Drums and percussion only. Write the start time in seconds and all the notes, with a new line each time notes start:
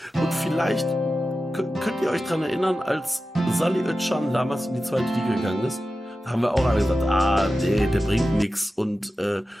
6.57 kick, shaker
6.80 shaker
7.20 shaker
7.37 snare, shaker
7.59 shaker
7.78 kick
8.00 shaker
8.18 shaker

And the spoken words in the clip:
Und vielleicht kö- könnt ihr euch dran erinnern, als Sally Özcan damals in die zweite Liga gegangen ist, da haben wir auch alle gesagt, ah, nee, der bringt nix und äh,